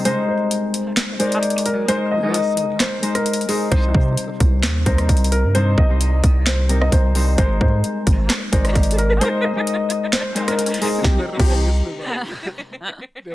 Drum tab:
CC |------------------------------------------------|------------------------------------------------|------------------------------------------------|------------------------------------------------|
HH |x-----------x-----x-----x-----x--x--x-x-x-x-----|x-----------x-----x-----x-----x--x--x-x-x-o-----|x-----------x-----x-----x-----x--x--x-x-x-x-----|x-----------x-----x-----x-----x-----x-----o-----|
CP |------------------------x-----------------------|------------------------x-----------------------|------------------------x-----------------------|------------------------x-----------------------|
SD |------------------------o-----------------------|------------------------o--------r--------------|------------------------o--------r--------------|------------------------o--------r--------------|
BD |------------------------------------------------|------------------------------------------------|o-----o-----------o-----------o-----o-----------|------o-----------o-----------------o-----------|

CC |------------------------------------------------|------------------------------------------------|---------x--------------------------------------|
HH |x-----------x-----x-----x-----x--x--x-x-x-x-----|x-----------x-----x-----x-----x--x--x-x-x-o-----|------------------------------------------------|
CP |------------------------x-----------------------|------------------------x-----------------------|------------------------------------------------|
SD |------------------------o--------r--------------|------------------------o--------r--------------|o-----------------------------------------------|
BD |o-----o-----------o-----------o-----o-----------|------------------------------------------------|o--------o--------------------------------------|